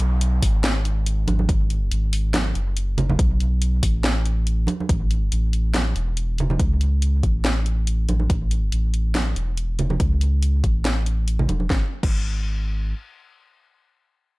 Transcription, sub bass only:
0.00 0.41 B1 loud
0.42 1.26 G#1 medium
1.28 1.47 G#1 loud
1.49 1.90 G#1 medium
1.91 2.54 G#1 medium
2.55 3.18 F#1 medium
3.19 3.81 B1 medium
3.83 4.66 A1 loud
4.89 5.30 A1 medium
5.32 5.94 A1 medium
5.96 6.58 E1 medium
6.60 7.22 C#2 medium
7.23 8.07 A1 medium
8.08 8.28 A1 medium
8.30 8.71 A1 medium
8.72 9.35 A1 medium
9.36 9.98 E1 medium
10.00 10.62 C#2 loud
10.64 11.47 A1 loud
11.49 11.69 E1 medium
11.70 11.83 G#1 medium
12.03 12.94 G#1 medium

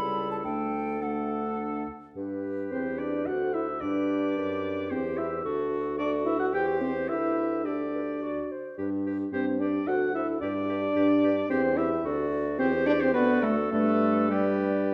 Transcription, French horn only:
0.00 0.43 G3 soft
0.45 1.01 A3 soft
1.02 1.86 A3 soft
2.72 3.01 C4 medium
3.00 3.28 D4 soft
3.27 3.54 F#4 medium
3.54 3.67 E4 medium
3.82 4.88 D4 medium
4.91 5.03 C4 medium
5.18 5.30 E4 medium
5.99 6.24 D4 medium
6.26 6.39 E4 medium
6.41 6.55 F#4 medium
6.53 6.80 G4 medium
6.81 6.93 C4 medium
7.09 7.67 E4 medium
7.65 8.50 D4 medium
9.33 9.62 C4 medium
9.60 9.89 D4 medium
9.88 10.14 F#4 medium
10.15 10.41 E4 medium
10.41 11.48 D4 medium
11.50 11.78 C4 medium
11.77 12.05 E4 medium
12.59 12.71 C4 medium
12.86 12.93 D4 loud
13.01 13.13 C4 medium
13.14 13.42 B3 medium
13.43 13.56 A3 medium
13.71 14.31 A3 medium
14.30 14.93 G3 medium

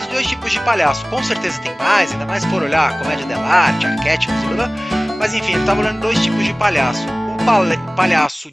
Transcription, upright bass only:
0.24 0.65 D2 medium
0.86 1.26 A1 medium
1.48 1.68 E1 medium
2.10 2.51 A1 medium
2.73 3.13 E2 loud
3.35 3.55 A1 medium
3.66 3.93 A1 medium
3.98 4.24 B1 medium
4.29 4.55 C#2 medium
4.60 4.80 D2 medium
4.91 5.17 D2 medium
5.22 5.49 C#2 medium
5.53 5.80 B1 medium
5.84 6.24 A1 medium
6.46 6.86 E1 medium
7.08 7.48 A1 medium
7.70 8.10 E1 medium

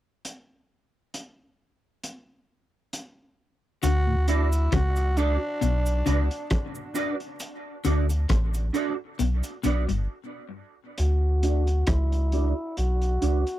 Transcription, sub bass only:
3.84 4.68 D2 loud
4.74 5.38 C#2 loud
5.63 6.03 B1 loud
6.08 6.29 C#2 loud
7.86 8.26 D2 medium
8.31 8.71 A1 loud
9.20 9.42 B1 medium
9.65 9.87 B1 medium
9.90 10.08 G1 medium
10.99 11.84 D2 loud
11.89 12.53 C#2 loud
12.78 13.18 B1 medium
13.23 13.45 C#2 medium

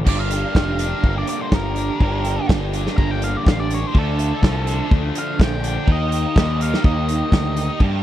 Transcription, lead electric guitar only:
0.09 0.19 D5 medium
0.19 1.13 F5 loud
1.18 1.28 D5 medium
1.29 1.40 D5 medium
1.42 1.54 C5 medium
1.54 2.47 A#4 medium
2.97 3.11 A#5 loud
3.11 3.22 G5 medium
3.24 3.37 F5 medium
3.37 3.49 D5 medium
3.49 3.60 F5 medium
3.60 3.71 D5 medium
3.74 3.87 C#5 medium
3.87 3.98 C5 medium
3.98 4.90 A4 medium
5.19 5.44 F5 medium
5.44 5.65 G5 medium
5.68 5.89 G5 medium
5.92 6.60 D#5 medium
6.62 6.85 F5 medium
6.85 7.78 D#5 medium

